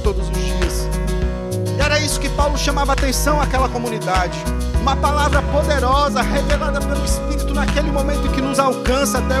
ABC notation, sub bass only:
X:1
M:4/4
L:1/8
Q:1/4=102
K:C#m
V:1 name="Sub bass" clef=bass
G,,,4 z G,,2 F,,, | G,,,4 z3 B,,, | C,,4 z G,,,2 B,,, | A,,,4 z3 C,, |]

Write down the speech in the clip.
todos os dias. E era isso que Paulo chamava atenção àquela comunidade. Uma palavra poderosa, revelada pelo Espírito naquele momento que nos alcança até